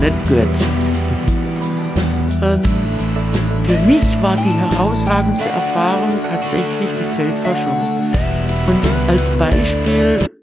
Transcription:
Already playing: fingered electric bass E2, twelve-string acoustic guitar E2 B2 E3 G3 B3 G4, overdriven electric guitar E2 B2 E3 G3 B3 G4, reed electric piano G4 B4 E5, electric slide guitar E5
0.24 fingered electric bass E2, twelve-string acoustic guitar E3 G3 B3 G4, closed hi-hat
0.42 reed electric piano G4 B4 E5
0.59 twelve-string acoustic guitar E2 B2 E3 G3 B3 G4, snare, closed hi-hat
0.76 reed electric piano G4 B4 E5
0.92 twelve-string acoustic guitar E3 G3 B3 G4, closed hi-hat
1.28 fingered electric bass E3, kick, closed hi-hat
1.45 twelve-string acoustic guitar E3 G3 B3 G4
1.61 twelve-string acoustic guitar E3 G3 B3 G4, reed electric piano B5, closed hi-hat
1.78 twelve-string acoustic guitar E3 G3 B3 G4, reed electric piano A5
1.96 twelve-string acoustic guitar E2 B2 E3 G3 B3 G4, fingered electric bass E2, reed electric piano G5, snare, closed hi-hat
2.14 reed electric piano F#5
2.29 twelve-string acoustic guitar E3 G3 B3 G4, reed electric piano E5, closed hi-hat
2.47 twelve-string acoustic guitar E3 G3 B3 G4
2.63 fingered electric bass A1, twelve-string acoustic guitar A2 D3 A3 D4 E4, overdriven electric guitar E3, reed electric piano A4 D5 E5, kick, closed hi-hat
2.98 fingered electric bass A1, twelve-string acoustic guitar D3 A3 D4 E4, closed hi-hat
3.16 reed electric piano A4 D5 E5
3.32 twelve-string acoustic guitar A2 D3 A3 D4 E4, snare, closed hi-hat
3.50 reed electric piano A4 D5 E5
3.66 overdriven electric guitar A2 E3, twelve-string acoustic guitar D3 A3 D4 E4, electric slide guitar E5, closed hi-hat
4.02 fingered electric bass A2, kick, closed hi-hat
4.18 twelve-string acoustic guitar A3 D4 E4
4.36 twelve-string acoustic guitar D3 A3 D4 E4, electric slide guitar A5, closed hi-hat
4.53 twelve-string acoustic guitar A3 D4 E4
4.70 fingered electric bass A1, twelve-string acoustic guitar A2 D3 A3 D4 E4, snare, closed hi-hat
5.04 twelve-string acoustic guitar D3 A3 D4 E4, electric slide guitar G5, closed hi-hat
5.22 twelve-string acoustic guitar A3 D4 E4
5.39 twelve-string acoustic guitar D3 A3 D4 F#4, reed electric piano A4 D5 F#5, electric slide guitar F#5
5.74 twelve-string acoustic guitar D3 A3 D4 F#4
5.91 reed electric piano A4 D5 F#5
6.08 twelve-string acoustic guitar D3 A3 D4 F#4
6.24 reed electric piano A4 D5 F#5
6.42 twelve-string acoustic guitar D3 A3 D4, overdriven electric guitar F#4
6.46 twelve-string acoustic guitar F#4
6.92 twelve-string acoustic guitar D4 F#4, electric slide guitar E5
6.97 twelve-string acoustic guitar A3
7.11 twelve-string acoustic guitar D3 A3 D4 F#4
7.28 twelve-string acoustic guitar A3 D4 F#4
7.45 twelve-string acoustic guitar D3 A3 D4 F#4, electric slide guitar F#5
7.80 twelve-string acoustic guitar D3 A3 D4 F#4
7.97 twelve-string acoustic guitar A3 D4 F#4
8.14 fingered electric bass E1, twelve-string acoustic guitar E2 B2 E3 G3 B3 F#4, overdriven electric guitar E4, reed electric piano G4 E5 F#5, electric slide guitar E5, kick, ride
8.48 twelve-string acoustic guitar E3 G3 B3 F#4, overdriven electric guitar E4, ride
8.65 overdriven electric guitar E3 G3 B3 E4
8.82 fingered electric bass C#2, twelve-string acoustic guitar E2 B2 E3 G3 B3 F#4, overdriven electric guitar E4, electric slide guitar B4, snare, ride, tambourine
9.16 twelve-string acoustic guitar E3 G3 B3 F#4, overdriven electric guitar E4, ride
9.34 twelve-string acoustic guitar E3 G3 B3 F#4, muted overdriven electric guitar stroke
9.51 fingered electric bass D2, twelve-string acoustic guitar D3 A3 D4 E4, reed electric piano A4 D5 E5, electric slide guitar D5, kick, ride
9.67 twelve-string acoustic guitar A3 D4 E4
9.86 overdriven electric guitar D3 A3 D4 E4, electric slide guitar D5, ride
10.02 twelve-string acoustic guitar A3 D4 E4, muted overdriven electric guitar stroke
10.20 fingered electric bass D2, twelve-string acoustic guitar D3 A3 D4 E4, snare, ride, tambourine

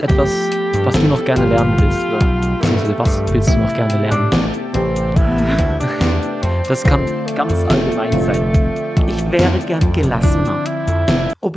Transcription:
Already playing: analog synth pad F3 A4 G5 B5
0.08 slap bass G1, fm electric piano F3 A3 B3 G4, tenor saxophone G4, kick, closed hi-hat, cabasa
0.31 closed hi-hat, cabasa
0.52 closed hi-hat
0.73 slap bass G2, closed hi-hat, cabasa
0.93 slap bass G1, tenor saxophone A4, snare, closed hi-hat, cabasa
1.16 closed hi-hat, cabasa
1.35 slap bass G1, fm electric piano F3 A3 B3 G4, tenor saxophone F4, closed hi-hat
1.58 closed hi-hat, cabasa
1.78 kick, closed hi-hat, cabasa
2.00 closed hi-hat, cabasa
2.21 slap bass B1, kick, closed hi-hat
2.43 closed hi-hat, cabasa
2.62 slap bass G2, tenor saxophone A3, snare, closed hi-hat, cabasa
2.85 closed hi-hat, cabasa
3.05 slap bass G2, kick, closed hi-hat
3.27 slap bass G1, closed hi-hat, cabasa
3.46 slap bass A1, fm electric piano C3 A3 B3 G4, tenor saxophone E4, analog synth pad G4 A4 G5 A5, kick, closed hi-hat, cabasa
3.69 closed hi-hat, cabasa
3.90 closed hi-hat
4.11 slap bass A2, tenor saxophone D4, closed hi-hat, cabasa
4.32 slap bass A1, snare, closed hi-hat, cabasa
4.54 closed hi-hat, cabasa
4.73 slap bass A1, fm electric piano C3 A3 G4 B4, tenor saxophone C4, closed hi-hat
4.96 closed hi-hat, cabasa
5.16 tenor saxophone E4, kick, closed hi-hat, cabasa
5.38 closed hi-hat, cabasa
5.59 slap bass D2, kick, closed hi-hat
5.80 tenor saxophone D4, muted slap bass stroke, closed hi-hat, cabasa
6.01 slap bass E2, snare, closed hi-hat, cabasa
6.23 closed hi-hat, cabasa
6.43 slap bass F2, analog synth pad F3 D5, tenor saxophone C4, closed hi-hat
6.65 closed hi-hat, cabasa
6.84 slap bass F1, fm electric piano D3 A3 C4 F4, tenor saxophone C4, kick, closed hi-hat, cabasa
7.07 closed hi-hat, cabasa
7.26 tenor saxophone A3, closed hi-hat
7.50 slap bass F2, closed hi-hat, cabasa
7.70 slap bass F1, snare, closed hi-hat, cabasa
7.92 closed hi-hat, cabasa
8.11 slap bass F1, fm electric piano D3 A3 C4 F4, closed hi-hat
8.34 closed hi-hat, cabasa
8.54 kick, closed hi-hat, cabasa
8.76 closed hi-hat, cabasa
8.97 slap bass A1, kick, closed hi-hat
9.18 closed hi-hat, cabasa
9.39 slap bass F2, snare, closed hi-hat, cabasa
9.61 closed hi-hat, cabasa
9.81 slap bass F2, analog synth pad E5, kick, closed hi-hat
10.03 slap bass F1, closed hi-hat, cabasa
10.22 slap bass F1, fm electric piano D3 F3 C4 E4, tenor saxophone D4, kick, closed hi-hat, cabasa
10.45 closed hi-hat, cabasa
10.66 tenor saxophone E4, closed hi-hat
10.88 slap bass F2, closed hi-hat, cabasa
11.08 slap bass F1, snare, closed hi-hat, cabasa
11.30 closed hi-hat, cabasa

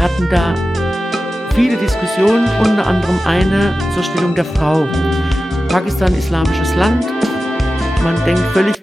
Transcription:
Already playing: tine electric piano E3 C4 C#4 A#4
0.00 fingered electric bass C2, cor anglais C5
0.18 cor anglais A#4, closed hi-hat
0.33 fingered electric bass F1, tine electric piano F3 A3, kick, closed hi-hat
0.37 tine electric piano E4 G4, string section A4 G5 E6, cor anglais A4
0.56 closed hi-hat
0.74 string section C4 C5, cor anglais G4, closed hi-hat
0.93 closed hi-hat
1.12 cross-stick, closed hi-hat
1.32 closed hi-hat
1.51 string section D4 D5, cor anglais C5, kick, closed hi-hat
1.70 cor anglais B4, closed hi-hat
1.88 string section E4 E5, cor anglais A4, kick, closed hi-hat
2.07 closed hi-hat
2.27 cor anglais G4, muted fingered electric bass stroke, closed hi-hat
2.46 fingered electric bass A1, cross-stick, closed hi-hat
2.64 cross-stick, closed hi-hat
2.84 fingered electric bass G1, closed hi-hat
3.02 fingered electric bass D#1, cor anglais A4, open hi-hat
3.22 cor anglais G4, closed hi-hat
3.37 tine electric piano D3 A#3, string section D5 E6
3.41 fingered electric bass E1, tine electric piano D4 G4, kick, closed hi-hat
3.61 closed hi-hat
3.80 cor anglais F4, closed hi-hat
3.98 closed hi-hat
4.17 cross-stick, closed hi-hat
4.37 closed hi-hat
4.55 cor anglais G4, kick, closed hi-hat
4.74 closed hi-hat
4.89 tine electric piano F3 C4
4.94 fingered electric bass D#2, tine electric piano C#4 F4, string section A#4 F5 C#6, closed hi-hat
5.04 tine electric piano G4
5.12 closed hi-hat
5.32 kick, closed hi-hat
5.51 fingered electric bass C#2, cross-stick, closed hi-hat
5.69 cross-stick, closed hi-hat
5.88 fingered electric bass C2, closed hi-hat
6.07 fingered electric bass C#2, kick, open hi-hat
6.26 closed hi-hat
6.41 tine electric piano C4 E4, string section E5, kick, closed hi-hat, shaker
6.45 fingered electric bass D2, string section F3 C4 A4 E5 C6, tine electric piano D4 F4, cor anglais A4
6.64 closed hi-hat, shaker
6.83 closed hi-hat, shaker
7.01 cor anglais G4, closed hi-hat, shaker
7.21 snare, closed hi-hat, shaker
7.40 closed hi-hat, shaker
7.60 fingered electric bass C2, kick, closed hi-hat
7.78 cor anglais F4, snare, closed hi-hat, shaker
7.96 cor anglais D4, kick, closed hi-hat, shaker
8.16 fingered electric bass A1, closed hi-hat, shaker
8.35 closed hi-hat, shaker
8.54 closed hi-hat, shaker

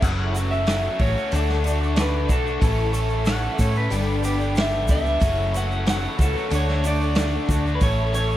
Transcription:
Already playing: tonewheel organ A4
0.01 fingered electric bass F#1, overdriven electric guitar F#2 C#3 F#3 A3 C#4 F#4, twelve-string acoustic guitar E3, tonewheel organ F#5 E6, clean electric guitar F#5, kick, crash, shaker
0.34 twelve-string acoustic guitar E3, overdriven electric guitar F#3 A3 C#4 F#4, open hi-hat, shaker
0.51 clean electric guitar E5, shaker
0.66 overdriven electric guitar F#2 C#3 F#3 A3 C#4, twelve-string acoustic guitar E3, snare, open hi-hat, shaker
0.70 overdriven electric guitar F#4
0.84 overdriven electric guitar F#3 A3 C#4 F#4
0.99 fingered electric bass A1, twelve-string acoustic guitar E3, overdriven electric guitar F#3 A3 C#4 F#4, clean electric guitar C#5, kick, open hi-hat
1.16 overdriven electric guitar F#3 A3 C#4 F#4, shaker
1.31 fingered electric bass D2, overdriven electric guitar D3 A3 D4 F#4, tonewheel organ A4 D6, clean electric guitar A4, open hi-hat, shaker
1.48 overdriven electric guitar A3 D4 F#4, snare
1.64 overdriven electric guitar D3 A3 D4 F#4, open hi-hat, shaker
1.80 overdriven electric guitar A3 D4 F#4, shaker
1.96 overdriven electric guitar D3 A3 D4 F#4, clean electric guitar B4, snare, open hi-hat, shaker
2.28 fingered electric bass B1, overdriven electric guitar D3 A3 D4 F#4, clean electric guitar A4, kick, open hi-hat, shaker
2.44 overdriven electric guitar A3 D4 F#4, shaker
2.59 fingered electric bass A1, overdriven electric guitar A2 E3 A3 C#4 A4, tonewheel organ A4 E5 C#6, kick, open hi-hat, shaker
2.93 overdriven electric guitar E3 A3 C#4 A4, open hi-hat, shaker
3.09 shaker
3.25 overdriven electric guitar A2 E3 A3 C#4 A4, pedal steel guitar F#5, snare, open hi-hat, shaker
3.42 overdriven electric guitar A3 C#4 A4
3.58 fingered electric bass A2, overdriven electric guitar E3 A3 C#4 A4, pedal steel guitar C#5, kick, open hi-hat, shaker
3.75 overdriven electric guitar A3 C#4 A4, pedal steel guitar B4, shaker
3.90 fingered electric bass G1, overdriven electric guitar G2 D3 G3 B3 D4 G4, twelve-string acoustic guitar A4, tonewheel organ A4 G5 B5, pedal steel guitar A4, open hi-hat, shaker
4.07 overdriven electric guitar G3 B3 D4 G4
4.23 overdriven electric guitar G3 B3 D4 G4, pedal steel guitar G4, twelve-string acoustic guitar A4, open hi-hat, shaker
4.39 overdriven electric guitar G3 B3 D4 G4, shaker
4.55 overdriven electric guitar G2 D3 G3 B3 D4 G4, twelve-string acoustic guitar A4, snare, open hi-hat, shaker
4.60 clean electric guitar E5
4.87 fingered electric bass C#2, overdriven electric guitar G3 B3 D4 G4, twelve-string acoustic guitar A4, clean electric guitar E5, kick, open hi-hat, shaker
5.04 overdriven electric guitar G3 B3 D4 G4, shaker
5.21 fingered electric bass F#1, overdriven electric guitar F#2 C#3 F#3 A3 C#4 F#4, twelve-string acoustic guitar E3, tonewheel organ F#5 E6, kick, open hi-hat, shaker
5.53 twelve-string acoustic guitar E3, overdriven electric guitar F#3 A3 C#4 F#4, open hi-hat, shaker
5.57 clean electric guitar F#5
5.71 shaker
5.85 overdriven electric guitar F#2 C#3 F#3 A3 C#4 F#4, twelve-string acoustic guitar E3, snare, open hi-hat, shaker
5.90 clean electric guitar F#5
6.01 overdriven electric guitar F#3 A3 C#4 F#4
6.18 fingered electric bass C#2, twelve-string acoustic guitar E3, overdriven electric guitar F#3 A3 C#4 F#4, kick, open hi-hat, shaker
6.22 clean electric guitar A4
6.35 overdriven electric guitar F#3 A3 C#4 F#4, shaker
6.50 fingered electric bass D2, overdriven electric guitar D3 A3 D4 F#4, tonewheel organ A5, open hi-hat, shaker
6.55 clean electric guitar C#5
6.67 overdriven electric guitar A3 D4 F#4, snare
6.83 overdriven electric guitar D3 A3 D4 F#4, open hi-hat, shaker
6.87 clean electric guitar D5
7.00 overdriven electric guitar A3 D4 F#4, shaker
7.15 overdriven electric guitar D3 A3 D4, snare, open hi-hat, shaker
7.19 overdriven electric guitar F#4
7.47 fingered electric bass D2, overdriven electric guitar D3 A3 D4, twelve-string acoustic guitar F#4, kick, open hi-hat, shaker
7.52 overdriven electric guitar F#4
7.66 overdriven electric guitar A3 D4 F#4, shaker
7.75 clean electric guitar B4
7.81 fingered electric bass A1, overdriven electric guitar A2 E3 A3 C#4 A4, clean electric guitar C#5, tonewheel organ E5 C#6, kick, open hi-hat, shaker
8.14 overdriven electric guitar E3 A3 C#4 A4, clean electric guitar C#5, open hi-hat, shaker
8.31 shaker

